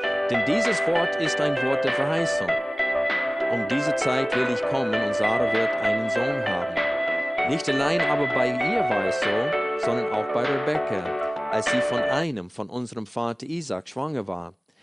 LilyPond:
<<
  \new Staff \with { instrumentName = "Synth pluck" } { \time 4/4 \key c \lydian \tempo 4 = 98 e''16 r8 d''8 r16 e''16 r8 e''16 r16 e''16 d''16 r16 e''16 r16 | e''16 r8 d''8 r16 e''16 r8 e''16 r16 e''16 r8 d''16 r16 | e''16 r8 d''8 r16 e''16 r8 e''16 r16 e''16 d''16 r16 e''16 r16 | e''16 r8 d''8 r16 e''16 r8 e''16 r16 e''16 r8 d''16 r16 |
e''16 r8 d''8 r16 e''16 r8 e''16 r16 e''16 d''16 r16 e''16 r16 | }
  \new Staff \with { instrumentName = "Lead electric guitar" } { \time 4/4 \key c \lydian d''8 e''4 d''8 d''8 c''8 d''4 | e''8 e''4. c''8 a'8 b'4 | d''8 e''4 e''8 c''8 d''8 e''4 | fis''8 d''8 e''4 fis''8 c''8 d''8 a'8~ |
a'2. d''4 | }
  \new Staff \with { instrumentName = "Grand piano" } { \time 4/4 \key c \lydian <b d' g'>8 <b d' g'>8 <b d' g'>8 <b d' g'>8 <b d' g'>8 <b d' g'>8 <b d' fis'>8 <b d' e'>8 | <c' d' e'>8 <c' d' g'>8 <c' d' e'>8 <c' d' g'>8 <c' d' e'>8 <c' d' g'>8 <c' d' e'>8 <c' d' e'>8 | <c' d' e'>8 <c' d' fis'>8 <c' d' e'>8 <c' d' e'>8 <c' d' e'>8 <c' d' e'>8 <c' d' e'>8 <c' d' e'>8 | <a d' fis'>8 <a d' fis'>8 <a d' fis'>8 <a d' fis'>8 <a d' fis'>8 <a d' fis'>8 <a d' fis'>8 <a d' fis'>8 |
<a d' fis'>8 <a d' fis'>8 <a d' fis'>8 <a d' fis'>8 <a d' fis'>8 <a d' a'>8 <a d' fis'>8 <a d' fis'>8 | }
  \new Staff \with { instrumentName = "String machine" } { \time 4/4 \key c \lydian <b, d' g'>1 | <c c' e' g'>1~ | <c c' e' g'>1 | <a fis'>1~ |
<a fis'>1 | }
  \new Staff \with { instrumentName = "Analog synth bass" } { \clef bass \time 4/4 \key c \lydian g,,16 r16 g,,16 g,,16 g,,16 r16 g,,16 r16 g,,16 r16 g,,16 r16 a,,16 r16 b,,16 r16 | c,16 r16 c,16 c,16 c,16 r16 c,16 r16 c,16 r16 c,16 r16 d,16 r16 e,16 r16 | c,16 r16 c,16 c,16 c,16 r16 c,16 r16 c,16 r16 c,16 r16 d,16 r16 e,16 r16 | d,16 r16 d,16 d,16 d,16 r16 d,16 r16 d,16 r16 d,16 r16 e,16 r16 fis,16 r16 |
d,16 r16 d,16 d,16 d,16 r16 d,16 r16 d,16 r16 d,16 r16 e,16 r16 fis,16 r16 | }
  \new DrumStaff \with { instrumentName = "Drums" } \drummode { \time 4/4 <hh bd>8 <cb hh bd>8 <hh sn>8 <cb hh>8 <hh bd>8 <hh bd>8 <hh sn>16 toml16 <hh bd toml>8 | <hh bd>8 hh8 <hh sn>8 hh8 <hh bd>8 <cb hh bd>8 <hh sn>16 toml16 hh8 | <hh bd>8 <hh bd>8 <hh sn>8 hh8 <hh bd>8 <cb hh bd>8 <hh sn>16 toml16 <hh bd>8 | <hh bd>8 hh8 <hh sn>8 hh8 <hh bd>8 <cb hh bd>8 <hh sn>16 toml16 hh8 |
<hh bd>8 <cb hh bd>8 <hh sn>8 <cb hh>8 <hh bd>8 <hh bd>8 <hh sn>16 toml16 <hh bd toml>8 | }
>>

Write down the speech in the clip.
Denn dieses Wort ist ein Wort der Verheißung. Um diese Zeit will ich kommen und Sarah wird einen Sohn haben. Nicht allein aber bei ihr war es so, sondern auch bei Rebekka, als sie von einem, von unserem Vater Isaac schwanger war.